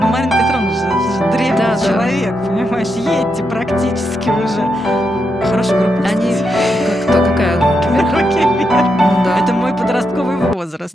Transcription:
0.01 E2 E5 A5
0.31 B2 G5
0.61 G3
0.91 B2 B5
1.20 E3 D5
1.50 B2 G4 E5
1.81 B1
2.11 B2
2.42 G3
2.73 B2
3.06 E3 G4 B4 E5
3.39 B2
3.68 E1 E2 G4 B4 D5
3.98 B2
4.27 D3 D5 A5
4.56 B3
4.85 G3 B4 D5 G5
5.14 B2
5.41 B1 B2 A4 E5
5.69 F#3 F#4 A4 D5
5.98 D4
6.26 B2
6.45 F#5
6.53 F#3 A4 E5
6.80 D4
7.08 E1 E2 G4 B4 D5
7.35 B2
7.61 D3 D5 A5
7.88 B3
8.15 G3 G5
8.42 B2 A5
8.70 B1 B2 D5 F#5 B5
8.99 F#3 D5 F#5 A5
9.27 D4
9.55 F#4
9.83 D4 A4 E5
10.13 F#3
10.40 E1 E2 G4 B4 D5

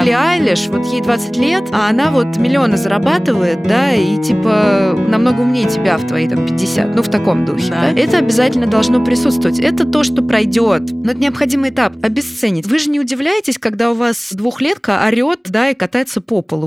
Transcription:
0.03 E3
0.39 G#3
0.73 B3
1.06 G#3
1.39 B3
1.72 G#3
2.04 E3
2.39 F#3
2.71 A#3
3.03 F#3
3.34 A#3
3.64 F#3
3.96 D#3
4.30 F#3
4.63 B3
4.96 F#3
5.29 C#3
5.63 E3 A3
5.98 B2
6.36 E3
6.75 G#3
7.17 E3
7.60 B2
8.07 D#3 A3
8.55 E2
8.67 G#3
8.72 B3
8.78 E4
8.83 G#4

